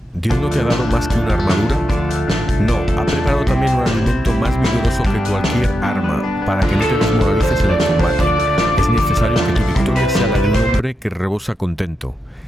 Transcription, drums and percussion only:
0.31 kick medium
0.31 closed hi-hat medium
0.51 closed hi-hat medium
0.70 snare medium
0.70 closed hi-hat medium
0.91 kick medium
0.91 closed hi-hat medium
1.10 kick medium
1.10 closed hi-hat medium
1.30 kick medium
1.30 closed hi-hat soft
1.49 snare medium
1.49 closed hi-hat medium
1.70 kick medium
1.70 closed hi-hat medium
1.90 kick medium
1.90 closed hi-hat medium
2.10 closed hi-hat medium
2.29 snare medium
2.29 closed hi-hat medium
2.49 kick medium
2.49 closed hi-hat medium
2.68 kick medium
2.68 closed hi-hat medium
2.88 kick medium
2.88 closed hi-hat soft
3.08 snare medium
3.08 closed hi-hat medium
3.27 kick medium
3.27 closed hi-hat medium
3.47 kick medium
3.47 closed hi-hat medium
3.67 closed hi-hat medium
3.86 snare loud
3.86 closed hi-hat medium
4.06 kick medium
4.06 closed hi-hat medium
4.26 kick medium
4.26 closed hi-hat medium
4.45 kick medium
4.45 closed hi-hat soft
4.64 snare medium
4.64 closed hi-hat medium
4.85 kick medium
4.85 closed hi-hat medium
5.04 kick medium
5.04 closed hi-hat medium
5.25 closed hi-hat medium
5.44 snare loud
5.44 closed hi-hat medium
5.64 kick medium
5.64 closed hi-hat medium
6.62 kick loud
6.62 crash medium
6.82 closed hi-hat medium
7.01 snare loud
7.01 closed hi-hat medium
7.21 kick medium
7.21 closed hi-hat medium
7.41 kick medium
7.41 closed hi-hat loud
7.60 kick medium
7.60 closed hi-hat soft
7.80 snare loud
7.80 closed hi-hat medium
8.00 kick loud
8.00 open hi-hat medium
8.19 kick medium
8.19 closed hi-hat medium
8.39 closed hi-hat medium
8.58 snare loud
8.58 closed hi-hat medium
8.78 kick medium
8.78 closed hi-hat medium
8.98 kick medium
8.98 closed hi-hat medium
9.17 kick medium
9.17 closed hi-hat soft
9.36 snare loud
9.36 closed hi-hat medium
9.55 kick medium
9.55 open hi-hat medium
9.76 kick loud
9.76 closed hi-hat medium
9.96 closed hi-hat medium
10.15 snare loud
10.15 closed hi-hat medium
10.35 kick medium
10.35 closed hi-hat medium
10.54 kick medium
10.54 snare soft
10.54 closed hi-hat loud
10.74 kick medium
10.74 closed hi-hat medium

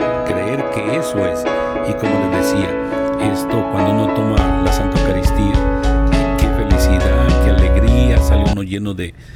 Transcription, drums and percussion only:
4.37 kick medium
4.37 closed hi-hat medium
4.66 closed hi-hat medium
4.96 snare medium
4.96 closed hi-hat medium
5.25 kick medium
5.25 closed hi-hat medium
5.54 kick medium
5.54 closed hi-hat medium
5.83 closed hi-hat medium
6.12 snare medium
6.12 closed hi-hat medium
6.41 kick medium
6.41 closed hi-hat medium
6.71 kick loud
6.71 closed hi-hat medium
7.00 closed hi-hat medium
7.29 snare medium
7.29 closed hi-hat medium
7.58 kick medium
7.58 closed hi-hat medium
7.88 kick medium
7.88 closed hi-hat medium
8.17 kick medium
8.17 closed hi-hat medium
8.46 snare medium
8.46 closed hi-hat medium

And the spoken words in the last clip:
Creer que eso es. Y como les decía, esto cuando uno toma la Santa Eucaristía, qué felicidad, qué alegría, sale uno lleno de,